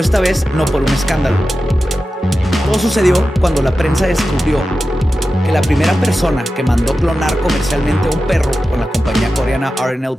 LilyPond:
<<
  \new Staff \with { instrumentName = "Supersaw synth" } { \time 4/4 \key fis \minor \tempo 4 = 145 << { cis''1~ | cis''1 | b'1~ | b'1~ |
b'1~ | b'1 | } \\ { <fis fis' gis' a'>1~ | <fis fis' gis' a'>1~ | <fis fis' gis' a'>1~ | <fis fis' gis' a'>1~ |
<fis fis' gis' a'>1~ | <fis fis' gis' a'>1 | } >> }
  \new Staff \with { instrumentName = "Detuned saw bass" } { \clef bass \time 4/4 \key fis \minor r4 cis,8 r8 fis,,8 e,,8 fis,16 r8. | r2 r16 cis,4. r16 | r4 cis,8 r8 fis,,8 e,,8 fis,16 r8. | r1 |
r4 cis,8 r8 fis,,8 e,,8 fis,16 r8. | r4. r16 fis,,16 r2 | }
  \new Staff \with { instrumentName = "Wobble bass" } { \clef bass \time 4/4 \key fis \minor fis,,4 r8 fis,,8 r4 r16 e,,8.~ | e,,16 fis,,8 r8 fis,4 r4. r16 | fis,,4 r8 fis,,8 r4 r16 e,,8.~ | e,,16 fis,,8 fis,2 fis,,8 r8. |
fis,,4 r8 fis,,8 r4 r16 e,,8.~ | e,,16 fis,,8 fis,,8 r8. a,,4 r4 | }
  \new DrumStaff \with { instrumentName = "Drums" } \drummode { \time 4/4 bd16 hh16 hh16 bd16 r8 hh8 sn8 hh8 r8 hh8 | bd16 hh16 hh8 r8 <hh bd>16 sn16 sn8 hh8 r8 hh8 | bd16 hh16 hh16 bd16 r8 hh8 sn8 hh8 r8 hh8 | bd16 hh16 hh8 r8 <hh bd>16 sn16 sn8 hh8 r8 hh8 |
bd16 hh16 hh16 bd16 r8 hh8 sn8 hh8 r8 hh8 | bd16 hh16 hh16 bd16 r8 <hh bd>16 sn16 sn8 hh8 r8 hh8 | }
>>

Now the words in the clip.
esta vez no por un escándalo. Todo sucedió cuando la prensa descubrió que la primera persona que mandó clonar comercialmente a un perro con la compañía coreana RNL